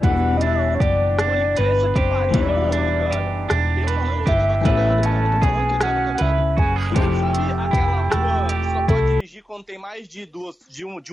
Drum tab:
HH |xxxxxx|xxxxxx|xxxxxx|xxxxxx|
SD |---r--|---r--|---r--|---r--|
BD |o-o--o|o----o|o-o--o|o-o--o|